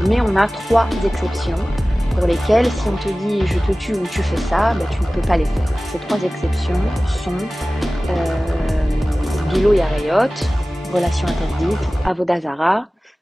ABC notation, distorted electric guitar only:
X:1
M:4/4
L:1/16
Q:"Swing 16ths" 1/4=139
K:Dphr
V:1 name="Distorted electric guitar"
z4 z [DFA] z8 z2 | z4 z [DFA] z4 z [DFA] z3 [DFA]- | [DFA] z4 [DFA] z8 z2 | z4 z [DFA] z8 z2 |
z4 z [DFA] z8 z2 | z8 z2 [DFA] [DFA] z3 [DFA]- | [DFA] z4 [DFA] z8 z2 |]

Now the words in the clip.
Mais on a trois exceptions pour lesquels, si on te dit je te tue ou tu fais ça, bah, tu ne peux pas les faire. Ces trois exceptions sont euh, Gilo Yareyot, relation interdite, Avodazara,